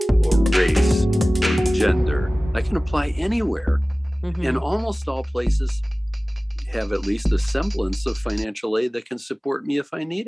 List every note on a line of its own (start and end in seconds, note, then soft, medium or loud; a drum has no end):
0.00 0.24 G#4 medium
0.00 closed hi-hat medium
0.09 0.28 G#1 medium
0.09 kick loud
0.24 closed hi-hat soft
0.32 0.73 G#1 medium
0.32 0.48 F#3 medium
0.32 0.48 A3 medium
0.32 0.48 C4 medium
0.32 0.48 E4 medium
0.32 open hi-hat loud
0.46 cross-stick medium
0.46 closed hi-hat medium
0.54 0.68 F#4 medium
0.54 clap loud
0.68 kick medium
0.68 closed hi-hat medium
0.76 1.00 C2 medium
0.76 1.87 F#3 medium
0.76 1.87 A3 medium
0.76 1.87 C4 medium
0.76 1.87 F#4 loud
0.76 0.91 G#4 medium
0.76 cross-stick medium
0.76 clap medium
0.76 open hi-hat loud
0.91 kick loud
0.91 closed hi-hat medium
0.99 1.23 G#2 loud
1.13 closed hi-hat medium
1.21 1.82 D#2 medium
1.21 kick loud
1.21 cross-stick medium
1.21 open hi-hat loud
1.35 closed hi-hat medium
1.43 clap loud
1.58 1.63 F#4 medium
1.58 kick medium
1.58 closed hi-hat soft
1.66 1.75 F#4 medium
1.66 open hi-hat loud
1.80 1.86 C2 medium
1.80 1.86 F#4 medium
1.80 closed hi-hat medium
1.88 3.66 C#2 medium
1.88 1.98 F#4 medium
1.88 impact medium
2.11 tambourine medium
2.25 tambourine soft
2.33 tambourine soft
2.56 tambourine medium
2.70 tambourine soft
2.78 tambourine soft
2.92 tambourine soft
3.00 tambourine medium
3.15 tambourine soft
3.23 tambourine soft
3.37 tambourine soft
3.45 tambourine medium
3.60 tambourine soft
3.67 5.45 C#2 medium
3.67 tambourine soft
3.82 tambourine soft
3.90 tambourine medium
4.04 tambourine soft
4.12 tambourine soft
4.35 tambourine medium
4.49 tambourine soft
4.57 tambourine soft
4.71 tambourine soft
4.79 tambourine medium
4.94 tambourine soft
5.02 tambourine soft
5.16 tambourine soft
5.24 tambourine medium
5.39 tambourine soft
5.46 7.24 G#1 medium
5.46 tambourine soft
5.69 tambourine medium
5.83 tambourine soft
5.91 tambourine soft
6.14 tambourine medium
6.28 tambourine soft
6.36 tambourine soft
6.50 tambourine soft
6.58 tambourine medium
6.73 tambourine soft
6.81 tambourine soft
6.95 tambourine soft
7.03 tambourine medium
7.18 tambourine soft
7.25 8.45 G#1 medium
7.25 tambourine soft
7.40 tambourine soft
7.48 tambourine medium
7.62 tambourine soft
7.70 tambourine soft
7.93 tambourine medium
8.07 tambourine soft
8.15 tambourine soft
8.30 tambourine soft
8.37 tambourine medium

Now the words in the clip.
or race or gender. I can apply anywhere. Mm-hmm. And almost all places have at least a semblance of financial aid that can support me if I need